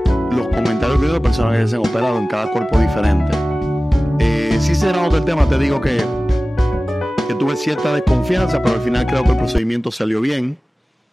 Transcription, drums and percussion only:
0.05 kick loud
0.05 closed hi-hat medium
0.35 closed hi-hat medium
0.65 snare loud
0.65 closed hi-hat medium
0.96 kick medium
0.96 closed hi-hat medium
1.25 kick medium
1.25 closed hi-hat medium
1.55 closed hi-hat medium
1.84 snare loud
1.84 closed hi-hat medium
2.14 closed hi-hat medium
2.43 closed hi-hat medium
2.73 kick loud
2.73 closed hi-hat medium
3.03 snare soft
3.03 closed hi-hat medium
3.32 snare loud
3.32 closed hi-hat medium
3.62 closed hi-hat medium
3.91 kick loud
3.91 closed hi-hat medium
4.21 kick medium
4.21 closed hi-hat medium
4.51 snare loud
4.51 closed hi-hat medium
4.81 snare soft
4.81 closed hi-hat medium
5.10 kick medium
5.10 snare soft
5.10 closed hi-hat medium
5.40 kick loud
5.40 closed hi-hat medium
5.69 closed hi-hat medium
5.99 snare loud
5.99 closed hi-hat medium
6.29 kick medium
6.29 closed hi-hat medium
6.58 kick medium
6.58 closed hi-hat medium
6.88 closed hi-hat medium
7.18 snare loud
7.18 closed hi-hat medium
7.48 closed hi-hat medium
7.78 snare soft
7.78 closed hi-hat medium
8.07 kick loud
8.07 closed hi-hat medium
8.38 snare soft
8.38 closed hi-hat medium
8.67 snare loud
8.67 closed hi-hat medium
8.97 closed hi-hat medium
9.25 kick loud
9.25 closed hi-hat medium
9.55 closed hi-hat medium

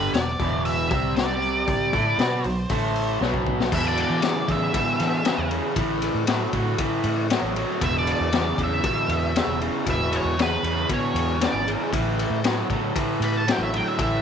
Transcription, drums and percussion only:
0.14 snare loud
0.14 open hi-hat medium
0.39 kick medium
0.39 open hi-hat soft
0.65 open hi-hat medium
0.91 kick loud
0.91 open hi-hat soft
1.16 snare loud
1.16 open hi-hat medium
1.42 open hi-hat soft
1.67 kick medium
1.67 open hi-hat medium
1.93 kick medium
1.93 open hi-hat soft
2.19 snare loud
2.19 open hi-hat medium
2.44 open hi-hat soft
2.69 kick medium
2.69 open hi-hat medium
2.96 open hi-hat soft
3.22 snare medium
3.34 kick medium
3.47 kick medium
3.60 snare medium
3.72 kick loud
3.72 crash loud
3.97 ride medium
4.22 snare loud
4.22 ride medium
4.48 kick medium
4.48 ride medium
4.74 kick medium
4.74 ride medium
5.00 snare soft
5.00 ride medium
5.25 snare loud
5.25 ride medium
5.51 ride medium
5.76 kick loud
5.76 ride medium
6.02 ride medium
6.27 snare loud
6.27 ride medium
6.53 kick medium
6.53 ride medium
6.78 kick loud
6.78 ride medium
7.04 ride medium
7.30 snare loud
7.30 ride medium
7.56 ride medium
7.81 kick loud
7.81 ride medium
8.07 ride medium
8.32 snare loud
8.32 ride medium
8.58 kick medium
8.58 ride medium
8.84 kick loud
8.84 ride medium
9.09 ride medium
9.36 snare loud
9.36 ride medium
9.61 ride medium
9.86 kick medium
9.86 ride medium
10.12 ride medium
10.39 snare loud
10.39 ride medium
10.64 ride medium
10.89 kick loud
10.89 ride medium
11.16 ride medium
11.41 snare medium
11.41 ride medium
11.68 ride medium
11.93 kick medium
11.93 ride medium
12.19 ride medium
12.44 snare loud
12.44 ride medium
12.70 kick medium
12.70 ride medium
12.96 kick loud
12.96 ride medium
13.22 ride medium
13.48 snare loud
13.48 ride medium
13.73 ride medium
13.99 kick loud
13.99 ride medium

